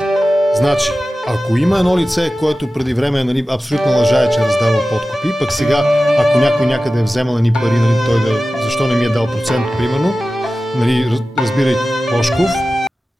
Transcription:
Already playing: D3
0.00 G3 G4
0.16 C5
0.22 A4
0.67 D5
0.91 C5
1.14 C5
1.23 A4 C5
1.61 C5
1.83 A4
3.72 G3 G4
3.96 A4
4.42 D5
4.67 C5
5.13 D5
5.58 D3 D5
5.84 A3
6.07 D4
6.34 F4
6.58 A4
7.55 C3 C5, high woodblock
8.30 D5
8.54 D5, low woodblock
9.27 C5
9.47 A2 A4, high woodblock
9.57 G4
9.64 A4
10.21 G4
10.44 A4, low woodblock
11.38 C3 C5, high woodblock
12.07 D5
12.32 F5, low woodblock
12.54 G5

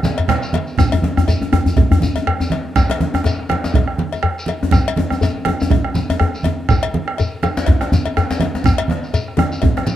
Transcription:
0.03 bombo rim, djembe slap, high conga, shekere
0.18 cowbell, high conga, djembe tone, djembe bass
0.28 bombo rim, djembe slap, low conga, shekere
0.42 djembe slap, high conga, shekere
0.53 cowbell, djembe slap, high conga
0.67 shekere
0.78 bombo rim, bombo low, djembe slap, low conga, djembe bass, shekere
0.92 cowbell, djembe tone, djembe bass
1.02 djembe slap, high conga, djembe tone
1.17 bombo rim, djembe bass, shekere
1.28 cowbell, djembe bass, shekere
1.42 bombo rim, djembe slap, djembe tone
1.52 bombo rim, djembe slap, high conga, djembe tone, djembe bass
1.66 high conga, djembe bass, shekere
1.76 bombo low, cowbell, djembe tone, low conga, djembe bass
1.91 bombo rim, djembe bass
2.01 djembe slap, high conga, djembe bass, shekere
2.16 cowbell, djembe tone, shekere
2.25 bombo rim, high conga, djembe bass
2.40 djembe tone, shekere
2.50 cowbell, djembe slap, high conga
2.65 high conga
2.76 bombo rim, bombo low, djembe slap, low conga, djembe bass, shekere
2.90 cowbell, djembe slap, djembe tone
3.00 djembe slap, high conga, djembe tone
3.14 bombo rim, djembe tone, shekere
3.24 cowbell, djembe slap, djembe bass, shekere
3.40 bombo rim, djembe slap
3.49 bombo rim, djembe slap, high conga
3.52 djembe slap, djembe tone
3.63 djembe slap, high conga, shekere
3.74 bombo low, cowbell, djembe tone, low conga, djembe bass
3.88 bombo rim
3.98 djembe slap, high conga
4.12 cowbell, djembe tone, shekere
4.23 bombo rim, high conga, djembe bass
4.39 shekere
4.46 cowbell, djembe slap, high conga
4.61 djembe slap, high conga, djembe tone
4.71 bombo rim, bombo low, djembe slap, djembe tone, low conga, djembe bass, shekere
4.86 cowbell, djembe tone
4.96 djembe slap, high conga, djembe tone
5.10 bombo rim, djembe tone, shekere
5.21 cowbell, djembe tone, djembe bass, shekere
5.35 bombo rim, djembe slap
5.45 bombo rim, djembe slap, high conga, djembe tone
5.48 djembe tone
5.59 high conga, djembe tone, shekere
5.70 bombo low, cowbell, djembe tone, low conga, djembe bass
5.84 bombo rim
5.95 djembe slap, high conga, djembe tone, shekere
6.10 cowbell, djembe tone, shekere
6.19 bombo rim, high conga, djembe tone, djembe bass
6.35 shekere
6.43 cowbell, djembe slap, high conga, djembe tone
6.58 djembe slap, high conga
6.69 bombo rim, bombo low, high conga, low conga, djembe bass, shekere
6.83 cowbell, djembe slap, high conga
6.94 djembe slap, high conga
7.08 bombo rim, djembe slap
7.18 bombo rim, cowbell, djembe bass, shekere
7.32 djembe slap
7.43 bombo rim, djembe slap, high conga, djembe tone, shekere
7.57 djembe slap, shekere
7.66 bombo low, cowbell, djembe slap, djembe tone, low conga, djembe bass
7.81 bombo rim, djembe slap, high conga
7.92 djembe slap, high conga, djembe bass, shekere
8.05 bombo rim, cowbell, djembe tone
8.17 bombo rim, djembe slap, djembe bass, shekere
8.31 djembe slap, high conga, shekere
8.40 bombo rim, cowbell, djembe slap, high conga, djembe tone
8.55 djembe slap, shekere
8.64 bombo rim, bombo low, djembe slap, low conga, djembe bass, shekere
8.78 cowbell, djembe tone
8.88 djembe slap, high conga
9.04 shekere
9.14 cowbell, djembe bass, shekere
9.27 bombo rim, djembe slap
9.37 bombo rim, djembe slap, djembe tone, high conga
9.51 high conga, shekere
9.62 bombo low, cowbell, djembe tone, low conga, djembe bass
9.77 bombo rim, djembe slap
9.87 djembe slap, high conga, shekere

